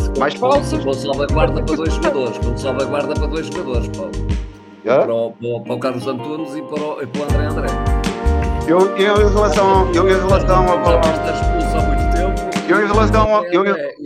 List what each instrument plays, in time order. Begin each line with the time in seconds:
Already playing: tine electric piano G3 D4 F4 G#4 A#4, flugelhorn G4
0.00 kick, closed hi-hat
0.15 closed hi-hat
0.36 closed hi-hat
0.51 tine electric piano A#3 C#4, cross-stick, closed hi-hat
0.56 upright bass C2, tine electric piano E4 C5
0.74 upright bass A#1, closed hi-hat
0.93 closed hi-hat
1.13 upright bass G1, cross-stick, closed hi-hat
1.29 upright bass F1, tine electric piano G#3 D#4 G4, kick, closed hi-hat
1.33 tine electric piano A#4
1.68 closed hi-hat
1.85 tine electric piano G#3 D#4, kick, closed hi-hat
1.90 tine electric piano G4 A#4
2.02 cross-stick, closed hi-hat
2.26 closed hi-hat
2.42 upright bass G1, kick, closed hi-hat
2.59 tine electric piano G#3, closed hi-hat
2.64 tine electric piano D#4 G4 A#4
2.80 closed hi-hat
3.00 closed hi-hat
3.15 kick, closed hi-hat
3.36 closed hi-hat
3.52 muted upright bass stroke, cross-stick, closed hi-hat
3.74 upright bass G#1, kick, closed hi-hat
3.94 closed hi-hat
4.13 upright bass G1, cross-stick, closed hi-hat
4.29 kick, snare
5.66 clean electric guitar A#3 D#4
5.83 clean electric guitar C4 F4
6.02 clean electric guitar D#4 G#4
6.19 clean electric guitar F4 A#4
6.38 clean electric guitar G4 C5
6.76 snare
7.14 snare
7.27 upright bass G1, string machine G3 D4 F4 A#4, tine electric piano A#3 D4 F4 G4, kick, closed hi-hat, shaker
7.32 tine electric piano D5
7.50 shaker
7.64 tine electric piano A#3 D4 F4 G4, shaker
7.68 tine electric piano D5, closed hi-hat
7.85 tine electric piano A#3 D4 F4 G4, kick, closed hi-hat, shaker
7.89 tine electric piano F5
8.04 flugelhorn A#4, finger snap, muted upright bass stroke, snare, clap, closed hi-hat, shaker
8.26 upright bass D2, closed hi-hat, shaker
8.42 kick, closed hi-hat
8.61 closed hi-hat, shaker
8.79 flugelhorn D5, closed hi-hat, shaker
8.99 closed hi-hat, shaker
9.16 upright bass G1, flugelhorn A#4, kick, closed hi-hat, shaker
9.37 closed hi-hat, shaker
9.52 finger snap, snare, closed hi-hat, shaker
9.56 flugelhorn C5, clap
9.74 upright bass G1, kick, closed hi-hat, shaker
9.93 upright bass G1, flugelhorn D5, closed hi-hat
10.11 snare, closed hi-hat, shaker
10.28 upright bass F1, string machine F3 G#3 D#4 G4, tine electric piano G#3 D#4 F4 G4, kick, closed hi-hat, shaker
10.33 tine electric piano C5, flugelhorn D#5
10.51 shaker
10.67 tine electric piano G#3 D#4 F4 G4, closed hi-hat, shaker
10.72 tine electric piano C5
10.86 upright bass G1, tine electric piano G#3 D#4 F4 G4, kick, closed hi-hat, shaker
10.91 tine electric piano A#4
11.03 flugelhorn F5, finger snap, snare, clap, closed hi-hat, shaker
11.24 closed hi-hat, shaker
11.42 upright bass G1, kick, closed hi-hat
11.61 closed hi-hat, shaker
11.77 kick, closed hi-hat, shaker
11.98 kick, closed hi-hat, shaker
12.16 closed hi-hat, shaker
12.37 closed hi-hat, shaker
12.52 finger snap, snare, closed hi-hat, shaker
12.56 clap
12.74 closed hi-hat, shaker
12.91 upright bass G#1, string machine G#3 C4 F4, tine electric piano A#3 D#4 F4 G#4, closed hi-hat
12.95 tine electric piano C5
13.12 snare, closed hi-hat, shaker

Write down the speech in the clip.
Mais falsas. Com salvaguarda para dois jogadores. Com salvaguarda para dois jogadores, Paulo. É? Para, o, para o- Carlos Antunes e para o, e para o André André. Eu, eu, em relação, eu, em relação já ao, devia estar expulso há muito tempo. Eu, em relação ao- eu-